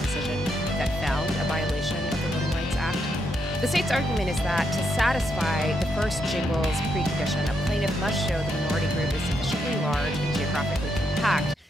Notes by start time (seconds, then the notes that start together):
0.04 G1 G2 D3 G3 B4, kick, ride
0.24 G1 G2 D3, ride
0.45 G1 G2 D3 D5, snare, ride
0.66 G1 G2 D3 E5, ride
0.86 G1 G2 D3, kick, ride
1.07 G1 G2 D3 D5, kick, ride
1.28 G1 G2 D3 D5, snare, ride
1.49 G1 G2 D3 D5, ride
1.69 G1 G2 D3, kick, ride
1.91 D2 G2 D3 D5, ride
2.11 G1 G2 D3 B4, snare, ride
2.32 G1 G2 D3 C5, ride
2.52 F1 F2 C3 F3, kick, ride
2.73 F1 F2 C3, kick, ride
2.93 D2 D3 A3 D4, snare, ride
3.14 F#1 D3 A3, ride
3.34 G1 G2 D3 G3 D5, kick, ride
3.55 G1 G2 D3, ride
3.75 G1 G2 D3 E5, snare, ride
3.95 G1 G2 D3 G5, ride
4.16 G1 G2 D3, kick, ride
4.37 G1 G2 D3 E5, kick, ride
4.58 G1 G2 D3, snare, ride
4.78 G1 G2 D3 E5, ride
4.99 G1 G2 D3, kick, ride
5.20 D2 G2 D3, kick, ride
5.40 G1 G2 D3 D5, snare, ride
5.60 G1 G2 D3 E5, ride
5.81 G1 G2 D3, kick, ride
6.02 B1 G2 D3, kick, ride
6.23 C2 C3 G3 C4, snare
6.44 C3 G3, mid tom
6.54 floor tom
6.64 G1 G2 D3 G3 G5, kick, ride
6.85 G1 G2 D3, ride
7.05 G1 G2 D3 E5, snare, ride
7.26 G1 G2 D3 D5, ride
7.46 G1 G2 D3 D5, kick, ride
7.67 G1 G2 D3, kick, ride
7.88 G1 G2 D3, snare, ride
7.95 C5
8.08 G1 G2 D3 E5, ride
8.28 G1 G2 D3, kick, ride
8.49 D2 G2 D3 D5, ride
8.70 G1 G2 D3, snare, ride
8.90 E1 G2 D3, ride
9.10 F1 F2 C3 F3 F5, kick, ride
9.31 C#2 F2 C3, kick, ride
9.51 D2 D3 A3 D4 E5, snare, ride
9.72 D3 A3, ride
9.93 G1 G2 D3 G3 B4, kick, ride
10.13 G1 G2 D3 B4, ride
10.34 G1 G2 D3 D5, snare, ride
10.55 G1 G2 D3 E5, ride
10.75 G1 G2 D3 D5, kick, ride
10.96 G1 G2 D3, kick, ride
11.17 G1 G2 D3, snare, ride
11.38 B1 G2 D3, ride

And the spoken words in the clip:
decision that found a violation of the Voting Rights Act. The state's argument is that to satisfy the first Gingles precondition, a plaintiff must show the minority group is sufficiently large and geographically compact